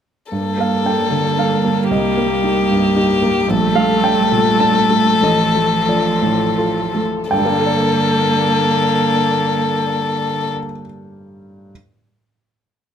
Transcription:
0.32 grand piano G2, cello G3, viola A#3, string section A#3 A4 D5, violin A4
0.58 grand piano A#3 F5
0.85 grand piano D4 A4 G5
1.10 grand piano D3
1.37 grand piano D4 A4 F5
1.64 grand piano A#3
1.91 grand piano C2 D#5, violin G4, string section G4 D#5
2.17 grand piano A#3
2.44 grand piano D#4 G4
2.71 grand piano G2
2.96 grand piano D#4 G4
3.22 grand piano A#3
3.48 grand piano A#1, cello G3, string section A3 A4, viola A3, violin A4
3.75 grand piano A3 F5
4.04 grand piano D4 A4 G5
4.32 grand piano A#2
4.60 grand piano D4 A4 A5
4.91 grand piano A3
5.22 grand piano A1 D#5, cello F3, string section F4
5.56 grand piano A3
5.89 grand piano F4 A4 D5
6.22 grand piano A2
6.57 grand piano F4 A4
6.94 grand piano A3
7.31 grand piano G2 G5, cello D3, string section A#3 A4 D5, viola A#3, violin A4
7.38 grand piano G3
7.45 grand piano A#3
7.52 grand piano D4
7.60 grand piano A4
7.67 grand piano D5

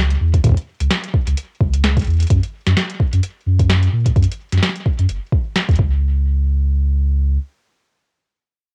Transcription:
Already playing: sub bass C#2
0.11 closed hi-hat
0.21 sub bass E2
0.34 kick, closed hi-hat
0.44 sub bass C#2, kick, closed hi-hat
0.47 kick
0.49 kick
0.52 kick
0.54 kick, closed hi-hat
0.80 sub bass C#2, closed hi-hat
0.91 snare, closed hi-hat
1.04 closed hi-hat
1.14 kick
1.27 sub bass C#2, closed hi-hat
1.37 closed hi-hat
1.60 sub bass C#2, kick
1.73 closed hi-hat
1.84 snare, closed hi-hat
1.97 kick, closed hi-hat
1.99 closed hi-hat
2.02 closed hi-hat
2.04 sub bass E2, closed hi-hat
2.07 closed hi-hat
2.10 closed hi-hat
2.13 closed hi-hat
2.17 closed hi-hat
2.20 closed hi-hat
2.22 closed hi-hat
2.27 sub bass F#2, kick, closed hi-hat
2.30 closed hi-hat
2.43 closed hi-hat
2.66 sub bass F#2, snare, closed hi-hat
2.77 snare, closed hi-hat
2.90 closed hi-hat
3.00 kick
3.13 sub bass F#2, closed hi-hat
3.23 closed hi-hat
3.46 sub bass F#2
3.59 kick, closed hi-hat
3.70 snare, closed hi-hat
3.83 closed hi-hat
3.93 sub bass A#2
4.06 kick, closed hi-hat
4.16 sub bass F#2, kick, closed hi-hat
4.23 closed hi-hat
4.32 closed hi-hat
4.52 sub bass F#2, snare, closed hi-hat
4.58 snare
4.63 snare, closed hi-hat
4.69 snare
4.76 closed hi-hat
4.86 kick
4.99 sub bass F#2, closed hi-hat
5.09 sub bass F#1, closed hi-hat
5.32 kick
5.56 snare, closed hi-hat
5.69 sub bass E2, kick, closed hi-hat
5.71 closed hi-hat
5.76 sub bass C#2, kick, closed hi-hat

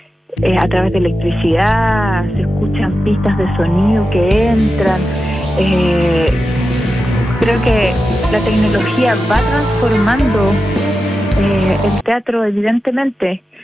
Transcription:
0.37 fingered electric bass A1, distorted electric guitar A2 E3 A3
0.65 distorted electric guitar A2 E3 A3
0.80 distorted electric guitar E3 A3
0.93 fingered electric bass A1, distorted electric guitar A2 E3 A3
1.21 distorted electric guitar A2 E3 A3
1.35 distorted electric guitar E3 A3
1.49 fingered electric bass A1, distorted electric guitar A2 E3 A3
1.63 distorted electric guitar E3 A3
1.91 distorted electric guitar E3 A3
2.05 distorted electric guitar A2 E3 A3
2.34 fingered electric bass G1, distorted electric guitar G2 D3 G3
2.62 distorted electric guitar G2 D3 G3
2.76 distorted electric guitar D3 G3
2.90 fingered electric bass G1, distorted electric guitar G2 D3 G3
3.18 distorted electric guitar G2 D3 G3
3.32 distorted electric guitar D3 G3
3.47 fingered electric bass G1, distorted electric guitar G2 D3 G3
3.60 distorted electric guitar D3 G3
3.88 distorted electric guitar D3 G3
4.02 distorted electric guitar G2 D3 G3
4.30 fingered electric bass D2, distorted electric guitar D3 A3 D4, kick, closed hi-hat
4.58 distorted electric guitar D3 A3 D4, closed hi-hat
4.73 distorted electric guitar A3 D4
4.87 fingered electric bass D2, distorted electric guitar D3 A3 D4, snare, closed hi-hat
5.15 distorted electric guitar D3 A3 D4, closed hi-hat
5.29 distorted electric guitar A3 D4
5.43 fingered electric bass D2, distorted electric guitar D3 A3 D4, closed hi-hat
5.57 distorted electric guitar A3 D4
5.72 closed hi-hat
5.86 distorted electric guitar A3 D4
5.99 distorted electric guitar D3 A3 D4, closed hi-hat
6.27 fingered electric bass B1, distorted electric guitar B2 F#3 B3, kick, closed hi-hat
6.56 distorted electric guitar B2 F#3 B3, high tom
6.70 distorted electric guitar F#3 B3, snare
6.84 fingered electric bass B1, distorted electric guitar B2 F#3 B3, snare
6.99 mid tom
7.11 distorted electric guitar B2 F#3 B3, mid tom
7.26 distorted electric guitar F#3 B3, mid tom
7.39 fingered electric bass B1, distorted electric guitar B2 F#3 B3, snare
7.54 distorted electric guitar F#3 B3, snare
7.69 kick
7.82 distorted electric guitar F#3 B3, snare
7.95 distorted electric guitar B2 F#3 B3, floor tom
8.10 snare
8.23 fingered electric bass A1, distorted electric guitar A2, sitar E4, kick, crash
8.52 distorted electric guitar E3, closed hi-hat
8.79 fingered electric bass A2, distorted electric guitar A3, sitar F4, snare, closed hi-hat
9.08 distorted electric guitar E4, sitar G4, closed hi-hat
9.35 fingered electric bass A1, distorted electric guitar C#4, sitar A4, kick, closed hi-hat
9.63 distorted electric guitar E3, closed hi-hat
9.91 distorted electric guitar A3, sitar F4, closed hi-hat
10.19 fingered electric bass G1, distorted electric guitar G2, sitar E4, kick, closed hi-hat
10.47 distorted electric guitar G3, closed hi-hat
10.75 fingered electric bass G2, distorted electric guitar A#3, sitar D4, snare, closed hi-hat
11.03 distorted electric guitar G4, closed hi-hat
11.31 fingered electric bass G1, distorted electric guitar D4, kick, closed hi-hat
11.59 distorted electric guitar G3, snare, closed hi-hat
11.87 distorted electric guitar A#3, closed hi-hat

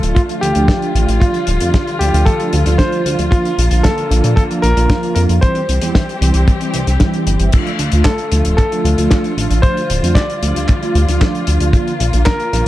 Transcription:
Already playing: string section D3 F3 A3 F4, analog polysynth F3 A3 D4 F4, electric grand piano A4
0.03 analog synth bass D1, closed hi-hat
0.15 electric grand piano F4, kick, closed hi-hat
0.29 analog polysynth F3 A3 D4 F4, closed hi-hat
0.41 analog synth bass D2, electric grand piano G4, closed hi-hat
0.55 analog synth bass D2, analog polysynth F3 A3 D4 F4, closed hi-hat
0.68 kick, snare, closed hi-hat
0.82 closed hi-hat
0.95 analog synth bass A1, analog polysynth A3 D4, closed hi-hat
1.08 analog synth bass A1, closed hi-hat
1.20 analog polysynth F3 A3 D4 F4, string section G3, electric grand piano F4, kick, closed hi-hat
1.34 closed hi-hat
1.47 analog synth bass D1, closed hi-hat
1.60 analog synth bass F2, analog polysynth F3 A3 D4 F4, closed hi-hat
1.74 kick, snare, closed hi-hat
1.87 closed hi-hat
1.99 analog synth bass D2, analog polysynth F3 A3 D4 F4, electric grand piano G4, closed hi-hat
2.14 analog synth bass D2, closed hi-hat
2.25 electric grand piano A4, kick, closed hi-hat
2.40 analog polysynth F3 A3 D4 F4, closed hi-hat
2.53 analog synth bass D2, closed hi-hat
2.66 analog synth bass D2, analog polysynth F3 A3 D4 F4, snare, closed hi-hat
2.78 electric grand piano C5, kick, snare, closed hi-hat
2.92 closed hi-hat
3.06 analog synth bass D2, analog polysynth D4, closed hi-hat
3.19 analog synth bass D2, closed hi-hat
3.31 string section D3 A#3, analog polysynth A#3 D4, electric grand piano F4, kick, closed hi-hat
3.45 closed hi-hat
3.58 analog synth bass A#1, closed hi-hat
3.71 analog synth bass A#1, analog polysynth F3 A#3 D4 F4, closed hi-hat
3.83 electric grand piano A4, kick, snare, closed hi-hat
3.98 closed hi-hat
4.11 analog synth bass A#1, analog polysynth F3 A#3 D4 F4, snare, closed hi-hat
4.24 analog synth bass A#2, closed hi-hat
4.36 electric grand piano A4, kick, closed hi-hat
4.50 analog polysynth F3 A#3 D4 F4, closed hi-hat
4.62 analog synth bass A#1, electric grand piano A#4, closed hi-hat
4.77 analog synth bass A#1, analog polysynth F3 A#3 D4 F4, closed hi-hat
4.90 kick, snare, closed hi-hat
5.03 closed hi-hat
5.15 analog synth bass F2, analog polysynth F3 A#3 D4 F4, electric grand piano A#4, closed hi-hat
5.29 analog synth bass F2, closed hi-hat
5.41 analog polysynth E3 G3 C4 E4, string section E3 G3 C4 G4, electric grand piano C5, kick, closed hi-hat
5.55 closed hi-hat
5.69 analog synth bass C2, closed hi-hat
5.82 analog synth bass E2, analog polysynth E3 G3 C4 E4, closed hi-hat
5.95 kick, snare, closed hi-hat
6.09 closed hi-hat
6.21 analog synth bass C2, analog polysynth E3 G3 C4 E4, closed hi-hat
6.34 analog synth bass C2, closed hi-hat
6.48 kick, closed hi-hat
6.61 analog polysynth E3 G3 C4 E4, closed hi-hat
6.74 analog synth bass C2, closed hi-hat
6.87 analog synth bass C2, snare, closed hi-hat
7.00 analog polysynth E3 G3 C4 E4, kick, snare, closed hi-hat
7.14 closed hi-hat
7.27 analog synth bass G1, closed hi-hat
7.40 analog synth bass G1, analog polysynth E3 G3 C4 E4, closed hi-hat
7.52 string section D3 F3 A3 F4, analog polysynth F3 A3 D4 F4, kick, closed hi-hat, crash
7.67 closed hi-hat
7.79 analog synth bass D2, closed hi-hat
7.92 analog synth bass D2, analog polysynth F3 A3 D4 F4, closed hi-hat
8.04 electric grand piano A4, kick, snare, clap, closed hi-hat
8.18 closed hi-hat
8.32 analog synth bass D2, analog polysynth F3 A3 D4 F4, snare, closed hi-hat
8.45 analog synth bass D1, closed hi-hat
8.57 electric grand piano A4, kick, clap, closed hi-hat
8.71 analog polysynth F3 A3 D4 F4, closed hi-hat
8.85 analog synth bass D2, closed hi-hat
8.98 analog synth bass D2, analog polysynth F3 A3 D4 F4, closed hi-hat
9.11 kick, snare, clap, closed hi-hat
9.24 closed hi-hat
9.37 analog synth bass A1, analog polysynth F3 A3 D4 F4, closed hi-hat
9.50 analog synth bass A1, closed hi-hat
9.62 analog polysynth F3 A3, string section G3, electric grand piano C5, kick, closed hi-hat
9.77 closed hi-hat
9.90 analog synth bass D1, closed hi-hat
10.03 analog synth bass F2, analog polysynth F3 A3 D4 F4, closed hi-hat
10.15 electric grand piano D5, kick, snare, clap, closed hi-hat
10.30 closed hi-hat
10.42 analog synth bass D2, analog polysynth F3 A3 D4 F4, closed hi-hat
10.56 analog synth bass D2, closed hi-hat
10.68 kick, clap, closed hi-hat
10.82 analog polysynth F3 A3 D4 F4, closed hi-hat
10.95 analog synth bass D2, closed hi-hat
11.08 analog synth bass D2, analog polysynth F3 A3 D4 F4, snare, closed hi-hat
11.21 kick, snare, clap, closed hi-hat
11.35 closed hi-hat
11.47 analog synth bass D2, analog polysynth F3 A3 D4 F4, closed hi-hat
11.60 analog synth bass D2, closed hi-hat
11.73 analog polysynth F3 A#3 D4 F4, string section A#3, kick, closed hi-hat
11.88 closed hi-hat
12.00 analog synth bass A#1, closed hi-hat
12.13 analog synth bass A#1, analog polysynth F3 A#3 D4 F4, closed hi-hat
12.25 electric grand piano A#4, kick, snare, clap, closed hi-hat
12.40 closed hi-hat
12.53 analog synth bass A#1, analog polysynth F3 A#3 D4 F4, snare, closed hi-hat

